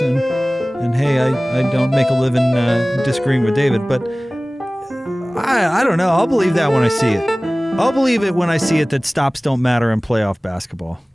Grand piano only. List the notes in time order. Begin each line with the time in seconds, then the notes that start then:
0.15 C4 C5
0.30 E3 E4
0.60 A3 A4
0.75 F4 F5
1.05 A3 A4
1.34 E3 E4
1.64 G3 G4
1.93 B3 B4
2.23 E4 E5
2.52 B3 B4
2.68 F3 F4
2.97 G#3 G#4
3.11 F4 F5
3.42 G#3 G#4
3.71 G3 G4
4.01 A#3 A#4
4.31 D4 D5
4.60 G4 G5
4.90 C4 C5
5.05 F3 F4
5.35 A3 A4
5.50 F4 F5
5.80 B3 B4
6.09 E3 E4
6.39 G3 G4
6.68 A3 A4
6.98 E4 E5
7.28 A3 A4
7.42 E3 E4
7.72 G3 G4
7.87 E4 E5
8.17 G3 G4
8.47 E3 E4
8.61 C3 G3 A3 C4 D4 E4